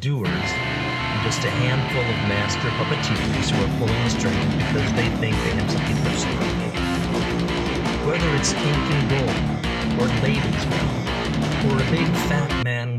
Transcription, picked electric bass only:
0.26 0.38 D1 medium
0.44 0.56 D1 medium
0.63 0.88 D1 medium
1.00 1.12 D1 medium
1.18 1.30 D1 medium
1.37 1.49 A1 medium
1.54 1.66 D2 medium
1.73 1.85 D1 medium
1.92 2.04 D1 medium
2.10 2.21 D1 medium
2.27 2.39 D1 medium
2.44 2.57 F1 medium
2.62 2.74 D1 medium
2.80 2.92 A1 medium
2.98 3.11 D2 medium
3.16 3.24 D1 medium
3.26 3.34 D1 medium
3.34 3.42 F1 medium
3.43 3.51 D1 medium
3.51 3.60 D1 medium
3.61 3.78 D1 medium
3.88 4.05 A#1 medium
4.06 4.15 D1 medium
4.16 4.24 D1 medium
4.25 4.33 D1 medium
4.33 4.42 D1 medium
4.43 4.51 D1 medium
4.51 4.60 D1 medium
4.60 4.69 D1 medium
4.70 4.78 D1 medium
4.78 4.86 F1 loud
4.87 4.96 D1 medium
4.97 5.04 D1 loud
5.05 5.22 D1 medium
5.33 5.50 A#1 medium
5.51 5.59 D1 medium
5.60 5.68 D1 medium
5.69 5.77 D1 medium
5.78 5.86 D1 medium
5.86 5.95 D1 medium
5.96 6.04 D1 medium
6.05 6.13 A#1 medium
6.14 6.22 A#1 medium
6.23 6.31 C2 medium
6.32 6.40 A#1 medium
6.43 6.49 A#1 medium
6.50 6.67 A#1 medium
6.77 6.94 F2 medium
6.95 7.03 A#1 medium
7.04 7.12 A#1 medium
7.13 7.21 A#1 medium
7.22 7.30 A#1 medium
7.30 7.39 A#1 medium
7.39 7.47 A#1 medium
7.48 7.57 A#1 medium
7.58 7.66 A#1 medium
7.67 7.75 C2 loud
7.76 7.84 A#1 medium
7.84 7.93 A#1 medium
7.94 8.10 A#1 medium
8.20 8.37 C2 medium
8.38 8.46 C2 medium
8.48 8.54 C2 loud
8.55 8.72 A#1 medium
8.75 8.91 C2 medium
8.92 9.00 D1 medium
9.01 9.09 D1 medium
9.10 9.18 F1 medium
9.19 9.26 D1 medium
9.26 9.36 D1 loud
9.37 9.54 D1 medium
9.64 9.81 A#1 medium
9.82 9.91 D1 medium
9.91 10.00 D1 medium
10.01 10.08 D1 medium
10.09 10.17 D1 medium
10.18 10.26 D1 medium
10.26 10.34 D1 medium
10.35 10.43 D1 medium
10.44 10.52 D1 medium
10.53 10.62 F1 medium
10.63 10.71 D1 medium
10.74 10.80 D1 loud
10.80 10.97 D1 medium
11.07 11.24 A#1 medium
11.25 11.34 D1 medium
11.34 11.43 D1 medium
11.45 11.51 D1 medium
11.52 11.61 D1 medium
11.62 11.70 D1 medium
11.70 11.79 D1 medium
11.80 11.87 A#1 medium
11.88 11.97 A#1 medium
11.97 12.05 C2 loud
12.06 12.14 A#1 medium
12.16 12.23 A#1 medium
12.24 12.41 A#1 medium
12.51 12.63 F2 medium

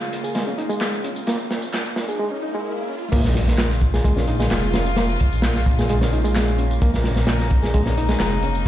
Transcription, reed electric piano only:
0.24 0.32 G#4 medium
0.35 0.43 G#3 loud
0.47 0.55 C#4 medium
0.58 0.67 D#4 medium
0.70 1.03 G#3 loud
1.04 1.09 C#4 medium
1.27 1.36 A#3 loud
2.09 2.16 G#4 medium
2.19 2.28 G#3 loud
2.32 2.40 C#4 medium
2.42 2.51 D#4 medium
2.55 2.88 G#3 loud
2.89 2.94 C#4 medium
3.12 3.20 A#3 loud
3.94 4.01 G#4 medium
4.05 4.13 G#3 loud
4.17 4.24 C#4 medium
4.28 4.36 D#4 medium
4.40 4.73 G#3 loud
4.74 4.79 C#4 medium
4.97 5.05 A#3 loud
5.79 5.86 G#4 medium
5.90 5.98 G#3 loud
6.02 6.09 C#4 medium
6.13 6.21 D#4 medium
6.25 6.57 G#3 loud
6.59 6.64 C#4 medium
6.82 6.90 A#3 loud
7.63 7.71 G#4 medium
7.74 7.82 G#3 loud
7.86 7.94 C#4 medium
7.98 8.06 D#4 medium
8.09 8.42 G#3 loud
8.43 8.48 C#4 medium

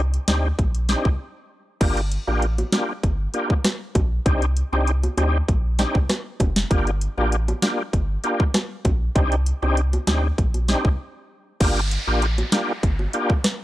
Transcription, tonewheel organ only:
0.28 0.48 C4 medium
0.28 0.48 D4 medium
0.28 0.48 D#4 medium
0.28 0.48 G4 medium
0.89 1.09 C4 medium
0.89 1.09 D4 medium
0.89 1.09 D#4 medium
0.89 1.09 G4 medium
1.81 2.01 A#3 medium
1.81 2.01 D4 medium
1.81 2.01 F4 medium
1.81 2.01 G4 loud
2.27 2.46 A#3 medium
2.27 2.46 D4 medium
2.27 2.46 F4 medium
2.27 2.47 G4 medium
2.73 2.93 A#3 medium
2.73 2.93 D4 medium
2.73 2.93 F4 medium
2.73 2.93 G4 medium
3.34 3.54 A#3 medium
3.34 3.54 D4 medium
3.34 3.54 F4 medium
3.34 3.54 G4 medium
4.26 4.46 C4 medium
4.26 4.46 D4 medium
4.26 4.46 D#4 medium
4.26 4.46 G4 loud
4.73 4.91 C4 medium
4.73 4.91 D4 medium
4.73 4.92 D#4 medium
4.73 4.92 G4 medium
5.17 5.38 C4 medium
5.17 5.38 D4 medium
5.17 5.38 D#4 medium
5.17 5.38 G4 medium
5.79 5.99 C4 medium
5.79 5.99 D4 medium
5.79 5.99 D#4 medium
5.79 5.99 G4 medium
6.70 6.91 A#3 medium
6.70 6.91 D4 medium
6.70 6.91 F4 medium
6.70 6.91 G4 loud
7.17 7.36 A#3 medium
7.17 7.36 D4 medium
7.17 7.36 F4 medium
7.17 7.37 G4 medium
7.62 7.83 A#3 medium
7.62 7.83 D4 medium
7.62 7.83 F4 medium
7.62 7.83 G4 medium
8.24 8.44 A#3 medium
8.24 8.44 D4 medium
8.24 8.44 F4 medium
8.24 8.44 G4 medium
9.15 9.36 C4 loud
9.15 9.36 D4 medium
9.15 9.36 D#4 medium
9.15 9.36 G4 loud
9.62 9.81 C4 medium
9.62 9.81 D4 medium
9.62 9.81 D#4 medium
9.62 9.81 G4 medium
10.07 10.28 C4 medium
10.07 10.28 D4 medium
10.07 10.28 D#4 medium
10.07 10.28 G4 medium
10.68 10.89 C4 medium
10.68 10.89 D4 medium
10.68 10.89 D#4 medium
10.68 10.89 G4 medium
11.60 11.80 A#3 medium
11.60 11.81 D4 medium
11.60 11.81 F4 medium
11.60 11.81 G4 loud
12.07 12.26 A#3 medium
12.07 12.26 D4 medium
12.07 12.26 F4 medium
12.07 12.26 G4 medium
12.52 12.72 A#3 medium
12.52 12.73 D4 medium
12.52 12.73 F4 medium
12.52 12.73 G4 medium
13.14 13.34 A#3 medium
13.14 13.34 D4 medium
13.14 13.34 F4 medium
13.14 13.34 G4 medium

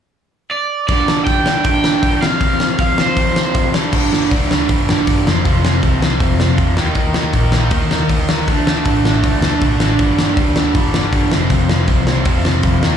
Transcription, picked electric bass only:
3.94 4.28 G1 medium
4.32 4.66 D2 medium
4.70 4.87 G1 medium
4.90 5.06 G1 medium
5.08 5.28 G1 medium
5.28 5.44 F1 medium
5.46 5.80 F1 medium
5.83 6.17 C2 medium
6.21 6.38 F1 medium
6.40 6.57 F1 medium
6.58 6.76 F2 medium
6.78 6.95 D#2 medium
6.96 7.31 D#2 medium
7.34 7.68 A#1 medium
7.71 7.89 D#2 medium
7.91 8.08 D#2 medium
8.10 8.44 D#2 medium
8.48 8.82 D2 medium
8.86 9.20 A1 medium
9.24 9.41 D2 medium
9.43 9.60 D2 medium
9.62 9.96 A1 medium
9.99 10.33 G1 medium
10.37 10.71 D2 medium
10.75 10.92 G1 medium
10.97 11.12 G1 medium
11.13 11.30 G1 medium
11.33 11.50 F1 medium
11.51 11.85 F1 medium
11.88 12.23 C2 medium
12.26 12.43 F1 medium
12.45 12.62 F1 medium
12.64 12.81 F1 medium
12.84 12.97 D#2 medium

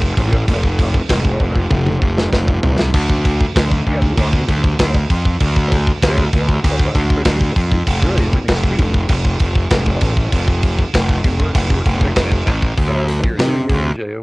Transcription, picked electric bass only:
0.00 0.11 F1 medium
0.17 0.42 A1 medium
0.48 0.98 F1 medium
1.10 1.35 F1 loud
1.40 1.65 F1 medium
1.71 1.96 F1 loud
2.02 2.27 F1 medium
2.33 2.58 F1 medium
2.63 2.88 C2 medium
2.94 3.44 D2 medium
3.56 3.81 D2 medium
3.87 4.12 D2 medium
4.17 4.42 D2 medium
4.49 4.74 D2 medium
4.79 5.04 D2 loud
5.10 5.35 F2 medium
5.41 5.91 D2 medium
6.02 6.27 D2 medium
6.33 6.58 D2 medium
6.64 6.89 D2 loud
6.95 7.20 D2 medium
7.25 7.50 D2 medium
7.56 7.81 F2 medium
7.87 8.37 F1 medium
8.48 8.73 F1 medium
8.79 9.04 F1 medium
9.09 9.34 F1 loud
9.40 9.65 F1 medium
9.71 9.96 F1 medium
10.02 10.27 A1 medium
10.32 10.82 F1 medium
10.94 11.19 F1 loud
11.24 11.49 F1 medium
11.55 11.80 F1 loud
11.86 12.11 F1 loud
12.16 12.41 F1 medium
12.47 12.72 A1 medium
12.78 13.20 D2 medium
13.39 13.60 C3 medium
13.70 13.91 D2 medium

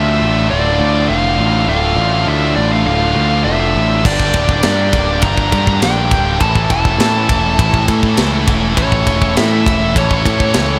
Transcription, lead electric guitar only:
0.00 0.46 E5 medium
0.50 1.08 D5 medium
1.09 1.68 F5 medium
1.69 2.28 F5 loud
2.28 2.55 E5 medium
2.56 2.71 D5 medium
2.73 2.85 F5 medium
2.87 3.42 F5 medium
3.44 4.06 E5 medium
4.06 4.60 D5 loud
4.65 5.25 D5 medium
5.22 5.82 A#5 loud
5.83 6.41 G5 loud
6.41 6.70 A5 loud
6.71 7.85 A5 loud
8.78 9.33 C#5 loud
9.38 9.92 E5 loud
9.98 10.79 C#5 medium

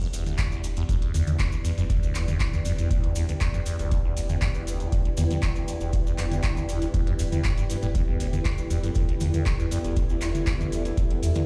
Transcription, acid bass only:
0.01 0.08 F2 loud
0.13 0.24 E2 medium
0.26 0.40 D2 medium
0.39 0.49 E2 loud
0.52 0.62 E2 medium
0.64 0.68 D2 medium
0.77 0.84 E2 loud
0.89 0.96 F2 loud
1.02 1.12 E2 medium
1.14 1.29 D2 medium
1.27 1.37 E2 loud
1.39 1.50 E2 medium
1.52 1.56 D2 medium
1.65 1.72 E2 medium
1.78 1.84 F2 loud
1.90 2.01 E2 medium
2.03 2.17 D2 medium
2.15 2.26 E2 loud
2.28 2.38 E2 medium
2.40 2.45 D2 medium
2.53 2.60 E2 loud
2.66 2.73 F2 loud
2.79 2.89 E2 medium
2.91 3.05 D2 medium
3.04 3.14 E2 loud
3.16 3.27 E2 medium
3.29 3.33 D2 medium
3.41 3.48 E2 loud
3.54 3.61 F2 loud
3.66 3.77 E2 medium
3.79 3.93 D2 medium
3.91 4.02 E2 loud
4.05 4.15 E2 medium
4.17 4.21 D2 medium
4.30 4.36 E2 loud
4.42 4.49 F2 loud
4.55 4.65 E2 medium
4.67 4.82 D2 medium
4.80 4.90 E2 loud
4.92 5.03 E2 medium
5.05 5.09 D2 medium
5.18 5.25 E2 loud
5.31 5.37 F2 loud
5.43 5.54 E2 medium
5.56 5.69 D2 medium
5.68 5.79 E2 medium
5.81 5.91 E2 medium
6.06 6.13 E2 loud
6.18 6.26 F2 loud
6.31 6.41 E2 medium
6.44 6.58 D2 medium
6.57 6.67 E2 loud
6.69 6.80 E2 medium
6.82 6.86 D2 medium
6.94 7.01 E2 loud
7.07 7.14 F2 loud
7.19 7.24 E2 loud
7.32 7.46 E2 medium
7.44 7.52 G2 loud
7.57 7.64 G2 medium
7.70 7.77 G2 medium
7.83 7.87 A2 loud
7.95 8.02 F2 loud
8.08 8.18 E2 medium
8.20 8.27 D2 medium
8.33 8.40 E2 medium
8.45 8.56 E2 medium
8.58 8.62 D2 medium
8.70 8.78 E2 loud
8.84 8.90 F2 loud
8.96 9.06 E2 medium
9.09 9.15 D2 medium
9.21 9.28 E2 medium
9.34 9.44 E2 medium
9.59 9.66 E2 loud
9.71 9.79 F2 loud
9.84 9.94 E2 medium
9.97 10.04 D2 medium
10.10 10.16 E2 medium
10.22 10.33 E2 medium
10.35 10.39 D2 medium
10.47 10.54 E2 loud
10.60 10.67 F2 loud
10.72 10.83 E2 medium
10.85 10.92 D2 medium
10.97 11.05 E2 medium
11.11 11.21 E2 medium
11.23 11.27 D2 medium
11.36 11.42 E2 loud

